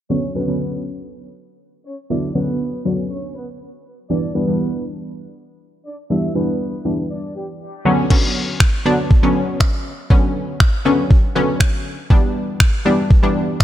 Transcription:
0.10 0.30 D3 medium
0.10 0.30 F#3 medium
0.10 0.30 B3 medium
0.10 0.30 C#4 medium
0.10 0.32 C#4 medium
0.10 0.32 C#5 medium
0.35 0.45 D3 medium
0.35 0.45 F#3 medium
0.35 0.45 B3 medium
0.35 0.83 B3 medium
0.35 0.45 C#4 medium
0.35 0.82 B4 medium
0.47 1.28 D3 medium
0.47 1.28 F#3 medium
0.47 1.28 B3 medium
0.47 1.28 C#4 medium
1.86 1.97 C#4 medium
1.86 1.96 C#5 medium
2.10 2.30 D3 medium
2.10 2.30 F#3 medium
2.10 2.30 B3 medium
2.10 2.32 D4 medium
2.10 2.30 E4 medium
2.10 2.32 D5 medium
2.35 2.75 D3 medium
2.35 2.75 F#3 medium
2.35 2.75 B3 medium
2.35 2.83 B3 medium
2.35 2.75 C#4 medium
2.35 2.82 B4 medium
2.85 3.65 D3 medium
2.85 3.65 F#3 medium
2.85 3.65 B3 medium
2.85 3.65 C#4 medium
3.10 3.32 C#4 medium
3.10 3.32 C#5 medium
3.35 3.47 B3 medium
3.35 3.46 B4 medium
4.10 4.30 E3 medium
4.10 4.30 G3 medium
4.10 4.30 B3 medium
4.10 4.30 D4 medium
4.10 4.32 D4 medium
4.10 4.32 D5 loud
4.35 4.45 E3 medium
4.35 4.45 G3 medium
4.35 4.45 B3 medium
4.35 4.83 B3 medium
4.35 4.45 D4 medium
4.35 4.82 B4 medium
4.47 5.28 E3 medium
4.47 5.28 G3 medium
4.47 5.28 B3 medium
4.47 5.28 D4 medium
5.85 5.97 D4 medium
5.85 5.96 D5 medium
6.10 6.30 E3 medium
6.10 6.30 G3 medium
6.10 6.30 B3 medium
6.10 6.30 D4 medium
6.10 6.32 E4 medium
6.10 6.32 E5 medium
6.35 6.75 E3 medium
6.35 6.75 G3 medium
6.35 6.75 B3 medium
6.35 6.83 B3 medium
6.35 6.75 D4 medium
6.35 6.82 B4 medium
6.85 7.65 E3 medium
6.85 7.65 G3 medium
6.85 7.65 B3 medium
6.85 7.65 D4 medium
7.10 7.32 D4 medium
7.10 7.32 D5 medium
7.35 7.47 G3 medium
7.35 7.46 G4 medium
7.85 8.05 D3 loud
7.85 8.05 F#3 medium
7.85 8.05 B3 medium
7.85 8.05 C#4 loud
8.10 8.70 D3 medium
8.10 8.70 F#3 medium
8.10 8.70 B3 medium
8.10 8.71 C#4 loud
8.10 kick loud
8.10 crash medium
8.60 finger snap loud
8.60 kick loud
8.85 9.15 D3 medium
8.85 9.15 F#3 medium
8.85 9.16 B3 medium
8.85 9.16 D4 loud
9.11 kick loud
9.23 9.93 D3 medium
9.23 9.93 F#3 medium
9.23 9.93 B3 medium
9.23 9.93 C#4 loud
9.60 finger snap loud
9.60 kick loud
10.10 10.70 D3 medium
10.10 10.70 F#3 medium
10.10 10.70 B3 medium
10.10 10.71 C#4 loud
10.10 kick loud
10.60 finger snap loud
10.60 kick loud
10.85 11.25 D3 medium
10.85 11.25 F#3 medium
10.85 11.25 B3 medium
10.85 11.26 C#4 loud
11.11 kick loud
11.35 11.95 D3 medium
11.35 11.95 F#3 medium
11.35 11.96 B3 medium
11.35 11.96 C#4 loud
11.60 finger snap loud
11.60 kick loud
12.10 12.70 E3 medium
12.10 12.70 G3 medium
12.10 12.70 B3 medium
12.10 12.70 D4 loud
12.10 kick loud
12.60 finger snap loud
12.60 kick loud
12.85 13.15 E3 medium
12.85 13.15 G3 medium
12.85 13.15 B3 medium
12.85 13.16 D4 loud
13.11 kick loud
13.23 13.64 E3 medium
13.23 13.64 G3 medium
13.23 13.64 B3 medium
13.23 13.64 D4 loud
13.60 finger snap loud
13.60 kick loud

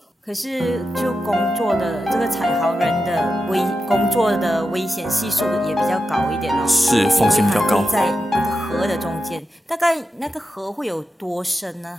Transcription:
0.60 0.95 F2 soft
0.95 1.31 G#3 soft
0.95 1.31 C4 soft
0.95 1.34 C5 medium
1.33 1.68 G#3 soft
1.33 1.68 C4 soft
1.33 1.69 C5 soft
1.33 1.71 F5 medium
1.70 2.07 C2 soft
1.70 2.07 E5 medium
2.06 2.42 A#3 soft
2.06 2.42 C#4 soft
2.06 2.43 C5 soft
2.06 2.44 G5 medium
2.43 2.79 A#3 soft
2.43 2.79 C#4 soft
2.43 2.79 C5 soft
2.43 2.63 F5 medium
2.63 2.82 E5 medium
2.81 3.18 F1 soft
2.81 3.18 F5 medium
3.17 3.53 G#3 soft
3.17 3.53 C4 soft
3.17 3.54 C5 soft
3.17 3.56 G#5 medium
3.54 3.90 G#3 soft
3.54 3.90 C4 soft
3.54 3.90 C5 soft
3.54 3.92 G5 medium
3.91 4.28 C2 soft
3.91 5.03 F5 medium
4.29 5.00 G#3 soft
4.29 5.00 C4 soft
4.29 5.01 C5 soft
5.04 5.40 G#1 soft
5.39 5.75 G#3 soft
5.39 5.75 C4 soft
5.39 5.76 C5 soft
5.39 5.78 D#5 medium
5.77 6.12 G#3 soft
5.77 6.12 C4 soft
5.77 6.12 C5 soft
5.77 6.15 G#5 medium
6.14 6.51 D#2 soft
6.14 6.51 G5 medium
6.49 6.85 A#3 soft
6.49 6.85 C#4 soft
6.49 6.86 A#4 soft
6.49 6.88 A#5 medium
6.88 7.22 A#3 soft
6.88 7.22 C#4 soft
6.88 7.22 A#4 soft
6.88 7.07 G#5 medium
7.05 7.24 G5 medium
7.23 7.60 G#1 soft
7.23 7.60 G#5 medium
7.60 7.95 G#3 soft
7.60 7.95 C4 soft
7.60 7.96 C5 soft
7.60 7.98 C6 medium
7.97 8.32 G#3 soft
7.97 8.32 C4 soft
7.97 8.32 C5 soft
7.97 8.34 A#5 medium
8.32 8.69 D#2 medium
8.32 9.39 G#5 medium
8.71 9.39 G#3 soft
8.71 9.39 C4 soft
8.71 9.39 C5 soft

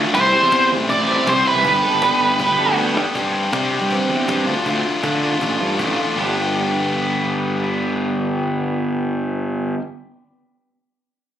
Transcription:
0.00 0.13 D3 medium
0.00 0.15 A3 medium
0.00 0.14 D4 medium
0.00 0.13 F4 medium
0.14 0.31 C2 loud
0.14 0.52 C3 medium
0.14 0.51 E3 medium
0.14 0.36 G3 loud
0.14 0.34 C4 loud
0.14 0.32 E4 medium
0.14 0.67 C5 loud
0.14 cajon bass loud
0.32 0.50 E3 medium
0.32 0.53 G3 medium
0.32 0.53 C4 medium
0.32 0.54 E4 medium
0.32 0.51 G4 loud
0.32 cajon slap soft
0.42 0.72 E2 medium
0.52 0.88 E3 medium
0.52 0.90 G3 medium
0.52 0.90 C4 medium
0.52 0.90 E4 loud
0.52 0.77 G4 medium
0.52 cajon bass loud
0.52 cajon slap loud
0.70 0.95 A1 medium
0.89 1.26 C3 loud
0.89 1.25 E3 loud
0.89 1.10 G3 loud
0.89 1.08 C4 loud
0.89 1.06 E4 loud
0.89 1.28 D5 loud
0.89 cajon bass loud
0.99 1.15 A1 loud
1.07 1.25 E3 medium
1.07 1.27 G3 medium
1.07 1.27 C4 medium
1.07 1.28 E4 medium
1.07 1.27 G4 loud
1.26 1.43 C2 loud
1.26 1.63 E3 medium
1.26 1.47 G3 medium
1.26 1.45 C4 medium
1.26 1.44 E4 medium
1.26 1.52 G4 medium
1.26 1.47 C5 loud
1.26 cajon bass loud
1.26 cajon slap loud
1.45 1.65 G3 medium
1.45 1.64 C4 medium
1.45 1.63 E4 medium
1.45 2.74 B4 medium
1.45 cajon slap soft
1.55 1.63 C2 loud
1.63 1.81 G1 loud
1.63 2.01 G2 medium
1.63 2.02 D3 medium
1.63 1.84 G3 loud
1.63 1.83 B3 loud
1.63 1.82 D4 medium
1.63 1.81 G4 loud
1.63 cajon bass loud
1.82 2.00 G3 medium
1.82 2.01 B3 medium
1.82 2.02 D4 medium
1.82 2.03 G4 medium
1.82 2.02 A4 medium
1.82 cajon slap soft
1.93 2.09 G1 medium
2.01 2.39 G3 medium
2.01 2.39 B3 medium
2.01 2.40 D4 medium
2.01 2.40 G4 medium
2.01 2.27 A4 medium
2.01 cajon bass loud
2.01 cajon slap loud
2.20 2.45 G1 medium
2.20 cajon slap soft
2.38 2.76 G2 medium
2.38 2.77 D3 medium
2.38 2.59 G3 loud
2.38 2.58 B3 loud
2.38 2.58 D4 loud
2.38 2.56 G4 loud
2.38 cajon bass loud
2.50 2.65 G1 loud
2.58 2.75 G3 medium
2.58 2.76 B3 medium
2.58 2.77 D4 medium
2.58 2.78 G4 medium
2.58 2.77 A4 loud
2.68 2.97 D2 loud
2.76 2.97 G3 medium
2.76 2.96 B3 loud
2.76 2.95 D4 medium
2.76 2.94 G4 medium
2.76 3.02 A4 medium
2.95 3.04 G2 medium
2.95 3.13 G3 medium
2.95 3.14 B3 medium
2.95 3.14 D4 medium
2.95 3.13 G4 medium
2.95 cajon slap soft
3.13 3.70 G2 medium
3.13 3.47 G2 medium
3.13 3.71 D3 medium
3.13 3.50 G3 medium
3.13 3.51 C4 medium
3.13 3.52 D4 medium
3.13 3.52 G4 medium
3.13 cajon bass loud
3.51 3.77 C3 loud
3.51 3.72 G3 medium
3.51 3.71 C4 medium
3.51 3.71 D4 medium
3.51 3.69 G4 medium
3.51 cajon bass loud
3.51 cajon slap loud
3.70 3.90 G3 medium
3.70 3.90 C4 medium
3.70 3.91 D4 medium
3.70 3.91 G4 medium
3.70 cajon slap soft
3.81 3.97 G2 medium
3.90 4.45 G2 medium
3.90 4.46 D3 medium
3.90 4.26 G3 medium
3.90 4.27 C4 medium
3.90 4.29 D4 loud
3.90 4.29 G4 medium
3.90 cajon bass medium
4.09 4.25 E2 medium
4.09 4.47 G4 medium
4.09 cajon slap soft
4.27 4.44 G2 medium
4.27 4.45 G3 medium
4.27 4.46 C4 medium
4.27 4.47 D4 medium
4.27 4.46 G4 medium
4.27 cajon bass loud
4.27 cajon slap loud
4.46 4.55 D2 medium
4.46 4.64 D3 medium
4.46 4.65 A3 medium
4.46 4.66 D4 medium
4.46 4.67 F4 medium
4.65 4.82 D2 medium
4.65 5.01 D3 medium
4.65 5.03 A3 medium
4.65 5.03 D4 medium
4.65 5.04 F4 loud
4.65 cajon bass loud
4.85 cajon slap soft
5.03 5.39 D3 medium
5.03 5.34 D3 medium
5.03 5.23 A3 medium
5.03 5.22 D4 medium
5.03 5.20 F4 medium
5.03 cajon bass loud
5.21 5.97 D3 medium
5.21 5.41 A3 medium
5.21 5.41 D4 medium
5.21 5.42 F4 medium
5.32 5.56 A1 medium
5.41 5.77 D3 medium
5.41 5.78 A3 medium
5.41 5.79 D4 medium
5.41 5.80 F4 medium
5.41 cajon bass loud
5.60 5.77 G2 medium
5.60 6.18 F4 medium
5.78 5.96 A1 medium
5.78 6.16 D3 medium
5.78 5.98 A3 medium
5.78 5.97 D4 medium
5.78 5.95 F4 medium
5.78 cajon bass loud
5.96 6.16 D3 medium
5.96 6.17 A3 soft
5.96 6.16 D4 medium
5.96 6.15 F4 medium
5.96 cajon slap soft
6.16 9.74 G1 medium
6.16 9.78 G2 medium
6.16 9.79 D3 medium
6.16 9.80 G3 medium
6.16 9.80 B3 medium
6.16 9.81 D4 medium
6.16 9.82 G4 medium

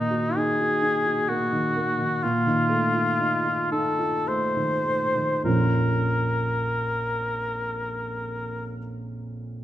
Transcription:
0.00 2.19 A#2 soft
0.00 1.53 D#3 soft
0.00 0.26 A#3 soft
0.00 0.38 D#4 medium
0.11 0.50 F#4 soft
0.36 0.74 D#4 soft
0.36 1.30 G#4 medium
0.60 0.97 F#4 soft
0.82 1.19 D#4 soft
1.06 1.43 F#4 soft
1.28 1.66 A#3 soft
1.28 2.25 F#4 soft
1.53 1.90 D#3 soft
1.76 2.13 A#3 soft
1.98 2.22 D#3 soft
2.23 5.42 A#2 soft
2.23 3.71 F4 medium
2.47 2.84 D#3 soft
2.69 3.08 A3 soft
2.94 3.34 F4 soft
3.20 3.61 D#4 soft
3.45 3.88 F4 soft
3.72 4.16 D#4 soft
3.72 4.29 A4 medium
3.99 4.44 F4 soft
4.27 4.74 A3 soft
4.27 5.44 C5 medium
4.56 5.05 D#3 soft
4.85 5.33 A3 soft
5.15 5.45 D#3 soft
5.44 8.78 A#1 soft
5.44 8.78 F2 soft
5.44 8.79 F3 soft
5.44 8.79 A#3 soft
5.44 8.79 C#4 soft
5.44 8.80 F4 soft
5.44 8.79 A#4 soft

